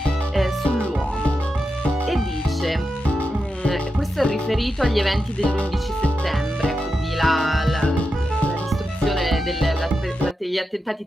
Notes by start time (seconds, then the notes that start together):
0.05 D2 D4 G4 B4 E5, bombo rim, high conga, short guiro
0.20 D5, bombo rim, short guiro
0.35 B1 D5, bombo low, bombo rim, high conga, long guiro
0.64 D2 D4 G4 A4 B4, bombo rim, high conga, short guiro
0.80 bombo rim, short guiro
0.95 G1 B4, bombo low, bombo rim, high conga, long guiro
1.11 A4
1.25 D2 D4 G4 B4, bombo rim, high conga, short guiro
1.40 C#5, bombo rim, short guiro
1.55 B1 D5, bombo low, bombo rim, high conga, long guiro
1.85 D2 D4 G4 B4 F#5, bombo rim, high conga, short guiro
2.00 bombo rim, short guiro
2.15 A1 G5, bombo low, bombo rim, high conga, long guiro
2.44 E2 C#4 E4 A4 E5, bombo rim, high conga, short guiro
2.60 C#5, bombo rim, short guiro
2.75 C#2 B4, bombo low, bombo rim, high conga, long guiro
3.05 E2 C#4 E4 G4 A4, bombo low, bombo rim, high conga, short guiro
3.20 bombo rim, short guiro
3.35 D2, bombo low, bombo rim, high conga, long guiro
3.64 A1 D4 F#4 A4, bombo rim, high conga, short guiro
3.79 bombo rim, short guiro
3.94 F#2, bombo low, bombo rim, high conga, long guiro
4.24 A1 D4 F#4 A4, bombo rim, high conga, short guiro
4.39 bombo rim, short guiro
4.54 G1, bombo low, bombo rim, high conga, long guiro
4.82 D2 D4 G4 B4, bombo rim, high conga, short guiro
4.99 bombo rim, short guiro
5.14 B1, bombo low, bombo rim, high conga, long guiro
5.43 D2 D4 G4 B4, bombo rim, high conga, short guiro
5.58 bombo rim, short guiro
5.73 G1 B4, bombo low, bombo rim, high conga, long guiro
5.88 A4
6.03 D2 D4 G4 B4, bombo rim, high conga, short guiro
6.18 C#5, bombo rim, short guiro
6.33 B1 D5, bombo low, bombo rim, high conga, long guiro
6.63 G1 D4 G4 B4 F#5, bombo rim, high conga, short guiro
6.78 E5, bombo rim, short guiro
6.93 A1, bombo low, bombo rim, high conga, long guiro
7.23 E2 C#4 E4 A4, bombo rim, high conga, short guiro
7.38 bombo rim, short guiro
7.52 C#2, bombo low, bombo rim, high conga, long guiro
7.67 high conga
7.82 E2 C#4 E4 A4, bombo rim, high conga, short guiro
7.97 bombo rim, low conga, short guiro
8.12 D2 B4, bombo low, bombo rim, high conga, long guiro
8.30 A4
8.42 A1 D4 F#4 A4, bombo rim, high conga, short guiro
8.57 C#5, bombo rim, short guiro
8.72 F#2 D5, bombo low, bombo rim, high conga, low conga, long guiro
8.88 E5
9.01 A1 D4 F#4 A4 F#5, bombo rim, high conga, short guiro
9.17 bombo rim, short guiro
9.31 G1 G5, bombo low, bombo rim, high conga, low conga, long guiro
9.60 D2 D4 G4 B4 E5, bombo rim, high conga, short guiro
9.76 D5, bombo rim, short guiro
9.91 B1 D5, bombo low, bombo rim, high conga, low conga, long guiro
10.06 C#5
10.20 D2 D4 G4 B4, bombo rim, high conga, short guiro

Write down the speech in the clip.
eh, sull'uomo e dice Mm, questo è riferito agli eventi dell'11 settembre, quindi la, la, la distruzione degli attentati